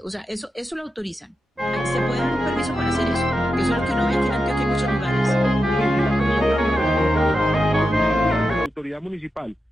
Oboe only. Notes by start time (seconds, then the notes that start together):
1.58 C5
1.77 C#5
1.98 C5
2.18 A#4
2.56 G#4
2.77 G4
3.15 C5
3.33 A#4
3.53 G#4
3.71 A#4
3.82 C5
3.91 A#4
4.11 C5
4.31 A#4
4.49 G#4
4.88 G4
5.05 F4
5.44 G#4
5.63 G4
5.81 F4
6.00 G4
6.11 G#4
6.20 C#5
6.41 D#5
6.58 C#5
6.77 C5
7.16 A#4
7.35 C5
7.54 D#5
7.74 C#5
7.92 C5
8.31 A4
8.50 C#5